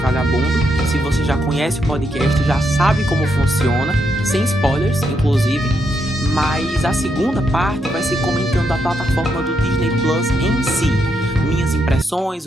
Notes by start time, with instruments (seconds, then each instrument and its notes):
Already playing: muted trumpet A#4
0.07 fingered electric bass D#2, tine electric piano F3 A#3 D4 D#4 G4, kick, closed hi-hat
0.26 closed hi-hat
0.44 closed hi-hat
0.61 tine electric piano F3 A#3 D4 D#4 G4, kick, closed hi-hat
0.78 cross-stick, closed hi-hat
0.96 cross-stick, closed hi-hat
1.12 fingered electric bass D#2, tine electric piano F3 A#3 D4 D#4, kick, closed hi-hat
1.16 tine electric piano F4
1.22 tine electric piano G4
1.32 fingered electric bass D#3, closed hi-hat
1.50 muted fingered electric bass stroke, closed hi-hat
1.67 fingered electric bass A#1, closed hi-hat
1.83 tine electric piano F3 A#3 D4 D#4 G4, kick, cross-stick, closed hi-hat
2.05 closed hi-hat
2.13 muted trumpet C#5
2.18 fingered electric bass D2, tine electric piano F#3 C4 D4 D#4 A4, muted trumpet D5, cross-stick, closed hi-hat
2.37 fingered electric bass D#2, kick, closed hi-hat
2.53 fingered electric bass D2, closed hi-hat
2.75 closed hi-hat
2.89 fingered electric bass G1, tine electric piano G3 A#3 D4 F4 A4, muted trumpet D5, kick, closed hi-hat
3.08 closed hi-hat
3.25 muted trumpet A#4, closed hi-hat
3.42 tine electric piano G3 A#3 D4 F4 A4, kick, closed hi-hat
3.60 muted trumpet C5, cross-stick, closed hi-hat
3.80 cross-stick
3.94 fingered electric bass A#1, tine electric piano G3 A#3 D4 F4 A4, kick, closed hi-hat
4.14 fingered electric bass G2, closed hi-hat
4.30 muted trumpet D5, closed hi-hat
4.49 closed hi-hat
4.65 fingered electric bass G1, tine electric piano G3 A#3 D4 F4 G4, kick, cross-stick, closed hi-hat
4.87 closed hi-hat
5.02 cross-stick, closed hi-hat
5.19 fingered electric bass A1, kick
5.34 muted trumpet D5, closed hi-hat
5.56 fingered electric bass C2, muted trumpet D#5, closed hi-hat
5.71 fingered electric bass F1, tine electric piano G3 C4 D#4 F4 A4, kick, closed hi-hat
5.90 closed hi-hat
6.08 closed hi-hat
6.26 tine electric piano G3 C4 D#4 F4 G4, kick, closed hi-hat
6.42 cross-stick, closed hi-hat
6.60 cross-stick, closed hi-hat
6.76 fingered electric bass F1, tine electric piano G3 C4 D#4 F4, kick, closed hi-hat
6.80 tine electric piano A4
6.96 fingered electric bass F2, closed hi-hat
7.15 muted fingered electric bass stroke, closed hi-hat
7.34 fingered electric bass C2
7.47 tine electric piano G3 C4 D#4 F4 A4, kick, cross-stick, closed hi-hat
7.69 closed hi-hat
7.83 muted trumpet D5, cross-stick, closed hi-hat
8.04 fingered electric bass F1
8.17 fingered electric bass A#1, tine electric piano G3 C4 D4 F4, closed hi-hat
8.21 tine electric piano A#4
8.39 closed hi-hat
8.53 muted trumpet C5, kick, closed hi-hat
8.88 muted trumpet C5, closed hi-hat
9.08 tine electric piano G3 C4 D4 F4 A#4, kick, closed hi-hat
9.24 muted trumpet A#4, cross-stick, closed hi-hat
9.45 cross-stick
9.59 fingered electric bass A#1, tine electric piano G3 C4 D4 F4, kick, closed hi-hat
9.63 tine electric piano A#4
9.78 fingered electric bass A#2, closed hi-hat
9.98 closed hi-hat
10.30 fingered electric bass C2, tine electric piano G3 C4 D4 F4 A#4, kick, cross-stick, closed hi-hat
10.52 closed hi-hat
10.65 fingered electric bass E1, tine electric piano F#3 B3 D#4 E4 G#4, cross-stick, closed hi-hat
10.84 fingered electric bass G#1, kick
10.99 closed hi-hat
11.22 fingered electric bass A#1, closed hi-hat
11.36 fingered electric bass D#2, tine electric piano F3 A#3 D4 D#4 G4, kick, closed hi-hat
11.73 closed hi-hat
11.91 tine electric piano F3 A#3 D4 D#4 G4, kick, closed hi-hat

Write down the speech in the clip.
Vagabundo. Se você já conhece o podcast, já sabe como funciona, sem spoilers, inclusive. Mas a segunda parte vai ser comentando a plataforma do Disney Plus em si, minhas impressões,